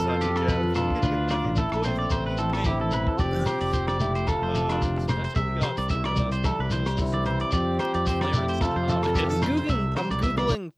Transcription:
Already playing: F2 F3 C4 F4 A4
0.09 C5
0.21 F4 G4, closed hi-hat, high conga, shekere
0.36 A4, cross-stick, low agogo
0.48 F3 B4, kick, shekere
0.63 high conga
0.74 E3 D4 F4 A4, cross-stick, closed hi-hat, low conga, low agogo, shekere
0.90 kick
1.02 D2 D3 D4 B4, kick, shekere
1.28 D4 D5, cross-stick, closed hi-hat, high conga, low agogo, shekere
1.44 A1, muted clean electric guitar stroke, high conga, low conga
1.56 A3 E4 A4, kick, shekere
1.60 A3
1.72 A#1 A4, cross-stick, low agogo
1.83 C4 D4 C5, closed hi-hat, low conga, shekere
1.87 A3
1.99 D5
2.10 A1 A2 C4 C5, kick, cross-stick, low agogo, shekere
2.26 B4
2.37 E4 A4, closed hi-hat, high conga, shekere
2.53 A4, cross-stick, low agogo
2.64 D3 E4 G4, kick, shekere
2.69 C4
2.80 A4, high conga
2.91 E3 B4, closed hi-hat, low conga, low agogo, shekere
3.07 A4, kick
3.18 F1 F3 C4 G4 D5, kick, closed hi-hat, shekere
3.46 C5, muted nylon-string guitar stroke, cross-stick, closed hi-hat, high conga, low agogo, shekere
3.60 F1 D5, closed hi-hat, shekere
3.73 C4 C5, kick, closed hi-hat, shekere
3.87 D5, cross-stick, high conga, low agogo
4.00 A3 E4 G4, closed hi-hat, low conga, shekere
4.15 C5, closed hi-hat, shekere
4.27 C3 F4 A4, kick, cross-stick, closed hi-hat, high conga, low agogo, shekere
4.42 F1 C5
4.54 G4 A4, closed hi-hat, high conga, shekere
4.69 D4 F4, cross-stick, closed hi-hat, low agogo, shekere
4.81 C4, kick, closed hi-hat, shekere
4.96 muted clean electric guitar stroke, high conga
5.08 C4 C5, cross-stick, closed hi-hat, low conga, low agogo, shekere
5.24 C5, closed hi-hat
5.35 C2 C3 E5, kick, closed hi-hat, shekere
5.61 G4 C5, cross-stick, closed hi-hat, high conga, low agogo, shekere
5.77 C2 D5, closed hi-hat, shekere
5.89 E4 E5, kick, closed hi-hat, shekere
6.04 D5, cross-stick, high conga, low agogo
6.16 G3, kick, closed hi-hat, low conga, shekere
6.31 C5, closed hi-hat, shekere
6.44 C3 A4, kick, cross-stick, closed hi-hat, high conga, low agogo, shekere
6.59 C2 B4
6.70 E4 C5, closed hi-hat, high conga, shekere
6.85 G4, cross-stick, closed hi-hat, low agogo, shekere
6.97 D3 C4 E4, kick, closed hi-hat, shekere
7.13 D5, high conga
7.25 E3 C5, closed hi-hat, low conga, low agogo
7.40 D5, closed hi-hat
7.51 F2 F3 C4 G4 D5, kick, closed hi-hat, shekere
7.79 C4 C5, cross-stick, closed hi-hat, high conga, low agogo
7.94 F2 D5, closed hi-hat, shekere
8.06 C4 C5, kick, closed hi-hat, shekere
8.21 D5, cross-stick, high conga, low agogo
8.33 A3 E4 G4, closed hi-hat, low conga, shekere
8.48 C5, closed hi-hat, shekere
8.60 C3 C4 F4 A4, kick, cross-stick, closed hi-hat, high conga, low agogo, shekere
8.76 F2 C5
8.88 C4 A4, closed hi-hat, high conga, shekere
9.02 F4 A4, cross-stick, closed hi-hat, low agogo, shekere
9.15 E3 G4, kick, closed hi-hat, shekere
9.30 A4, high conga
9.42 D3 C5, cross-stick, closed hi-hat, low conga, low agogo, shekere
9.57 C5, closed hi-hat
9.68 C2 C3 E5, kick, closed hi-hat, shekere
9.96 G4 C5, cross-stick, closed hi-hat, high conga, low agogo
10.10 C2 D5, closed hi-hat, low conga, shekere
10.22 E4 E5, kick, closed hi-hat, shekere
10.37 D5, cross-stick, high conga, low agogo
10.49 G3, kick, closed hi-hat, low conga, shekere

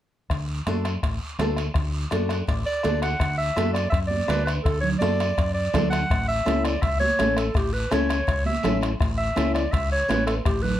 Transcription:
0.30 D2, bombo low, bombo rim, high timbale, long guiro
0.67 F#2 D4 F#4 A4, bombo rim, high conga, high timbale, short guiro
0.85 bombo rim, high timbale, short guiro
1.03 A1, bombo low, bombo rim, high timbale, long guiro
1.39 D2 D4 F#4 A4, bombo rim, high conga, high timbale, low timbale, short guiro
1.56 bombo rim, high timbale, short guiro
1.74 D2, bombo low, bombo rim, high timbale, long guiro
2.11 F#2 D4 F#4 A4, bombo rim, high conga, high timbale, short guiro
2.29 F#5, bombo rim, high timbale, short guiro
2.47 A1 D5, bombo low, bombo rim, high timbale, long guiro
2.66 D5
2.83 D2 D4 F#4 A4, bombo rim, high conga, high timbale, short guiro
3.02 F#5, bombo rim, high timbale, short guiro
3.20 D2, bombo low, bombo rim, high timbale, long guiro
3.38 E5
3.56 F#2 D4 F#4 A4, bombo rim, high conga, high timbale, short guiro
3.73 D5, bombo rim, high timbale, short guiro
3.90 F#2 E5, bombo low, bombo rim, long guiro
3.94 high timbale
4.07 D5, high conga
4.28 D2 D4 F#4 B4, bombo rim, high conga, high timbale, low timbale, short guiro
4.45 B4, bombo rim, high timbale, short guiro
4.63 D2 A4, bombo low, bombo rim, high timbale, long guiro
4.81 C#5, low conga
4.99 F#2 D4 F#4 A4 D5, bombo rim, high conga, high timbale, short guiro
5.20 bombo rim, high timbale, short guiro
5.37 F#2, bombo low, bombo rim, high timbale, long guiro
5.54 D5
5.74 D2 D4 F#4 A4, bombo low, bombo rim, high conga, low conga, high timbale, low timbale, short guiro
5.90 F#5, bombo rim, high timbale, short guiro
6.10 A1, bombo low, bombo rim, high timbale, long guiro
6.28 E5
6.45 C#2 C#4 E4 A4, bombo rim, high conga, high timbale, short guiro
6.65 D5, bombo rim, high timbale, short guiro
6.82 C#2 E5, bombo low, bombo rim, high timbale, long guiro
7.00 C#5, high conga
7.19 A1 C#4 E4 A4, bombo rim, high conga, high timbale, short guiro
7.37 A4, bombo rim, high timbale, short guiro
7.54 A1 G4, bombo low, bombo rim, high timbale, long guiro
7.73 B4
7.91 C#2 C#4 E4 A4 C#5, bombo rim, high conga, high timbale, short guiro
8.09 bombo rim, high timbale, short guiro
8.27 C#2, bombo low, bombo rim, high timbale, long guiro
8.46 E5, high conga
8.63 A1 C#4 E4 A4, bombo rim, high conga, low conga, high timbale, short guiro
8.81 bombo rim, high timbale, short guiro
9.00 A1, bombo low, bombo rim, high timbale, long guiro
9.17 E5
9.36 C#2 C#4 E4 A4, bombo rim, high conga, high timbale, short guiro
9.55 D5, bombo rim, high timbale, short guiro
9.72 C#2 E5, bombo low, bombo rim, high timbale, long guiro
9.92 C#5
10.08 A1 C#4 E4 B4, bombo rim, high conga, high timbale, low timbale, short guiro
10.26 A4, bombo rim, high timbale, short guiro
10.45 A1 G4, bombo low, bombo rim, high timbale, long guiro
10.62 B4, low conga

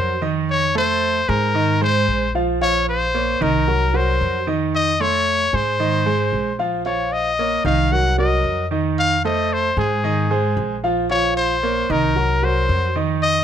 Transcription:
Already playing: F2 F#3 F#4 A#4 C5
0.21 D#3 D#4 D#5
0.50 C#5
0.75 A3 A4 C5
1.28 G#2 G#3 G#4 A#4 C5
1.54 D#3 D#4 D#5
1.81 G#3 G#4 C5
2.08 A#1
2.35 F3 F4 F5
2.61 F3 F4 C#5 F5
2.89 C5
3.14 A#3 A#4 C#5
3.41 C2 D#3 D#4 A#4 D#5
3.68 F#3 F#4 A#4
3.94 F#3 F#4 A#4 C5
4.21 F2
4.47 D#3 D#4 D#5
4.75 D#5
5.00 A3 A4 C#5 C6
5.53 G#2 G#3 G#4 C5
5.80 D#3 D#4 D#5
6.06 G#3 G#4 C5
6.32 A#1
6.59 F3 F4 F5
6.85 F3 F4 C#5 F5
7.12 D#5
7.39 A#3 A#4 C#5
7.65 C2 D#3 D#4 D#5 F5
7.92 F#3 F#4 A#4 F#5
8.18 F#3 F#4 A#4 D#5
8.44 F2
8.71 D#3 D#4 D#5
8.99 F5
9.25 A3 A4 C5 D#5
9.53 C5
9.77 G#2 G#3 G#4 C5
10.04 D#3 D#4 D#5
10.30 G#3 G#4 C5
10.57 A#1
10.84 F3 F4 F5
11.10 F3 F4 C#5 F5
11.37 C5
11.63 A#3 A#4 C#5
11.89 C2 D#3 D#4 A#4 D#5
12.16 F#3 F#4 A#4
12.43 F#3 F#4 A#4 C5
12.69 F2
12.95 D#3 D#4 D#5
13.23 D#5

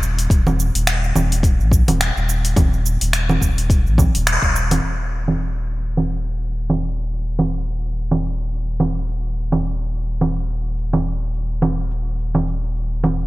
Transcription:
Already playing: D#1
0.03 shaker
0.19 open hi-hat, shaker
0.30 D#1, kick, open hi-hat, shaker
0.47 low conga, shaker
0.60 shaker
0.75 D#1, open hi-hat, shaker
0.87 finger snap, open hi-hat, shaker
1.04 shaker
1.15 D#1, low conga, shaker
1.32 open hi-hat, shaker
1.43 kick, open hi-hat, shaker
1.59 A#1, shaker
1.72 kick, shaker
1.88 D#1, open hi-hat, low conga, shaker
2.01 finger snap, open hi-hat, shaker
2.16 D#1, shaker
2.29 shaker
2.45 open hi-hat, shaker
2.56 D#1, kick, open hi-hat, low conga, shaker
2.73 shaker
2.86 shaker
3.01 D#1, open hi-hat, shaker
3.13 finger snap, open hi-hat, shaker
3.29 low conga, shaker
3.41 D#1, kick, shaker
3.58 open hi-hat, shaker
3.70 kick, open hi-hat, shaker
3.86 A#1, shaker
3.98 kick, low conga, shaker
4.14 D#1, open hi-hat, shaker
4.27 finger snap, open hi-hat, shaker
4.42 D#1, kick, shaker
4.56 shaker
4.71 open hi-hat, low conga, shaker
4.83 D#1, shaker
5.01 shaker
5.12 shaker
5.28 low conga, shaker
5.57 shaker
5.69 shaker
5.85 shaker
5.97 low conga, shaker
6.14 shaker
6.26 shaker
6.42 shaker
6.54 shaker
6.70 low conga, shaker
6.82 shaker
6.98 shaker
7.11 shaker
7.27 shaker
7.39 low conga, shaker
7.55 shaker
7.67 shaker
7.83 shaker
7.96 shaker
8.11 low conga, shaker
8.24 shaker
8.40 shaker
8.53 shaker
8.69 shaker
8.80 low conga, shaker
8.97 shaker
9.08 shaker
9.24 shaker
9.37 shaker
9.52 low conga, shaker
9.65 shaker
9.81 shaker
9.93 shaker
10.10 shaker
10.21 low conga, shaker
10.38 shaker
10.50 shaker
10.66 shaker
10.78 shaker
10.93 low conga, shaker
11.06 shaker
11.22 shaker
11.34 shaker
11.50 shaker
11.62 low conga, shaker
11.79 shaker
11.91 shaker
12.07 shaker
12.19 shaker
12.35 low conga, shaker
12.48 shaker
12.64 shaker
12.76 shaker
12.92 shaker
13.04 low conga, shaker
13.20 shaker

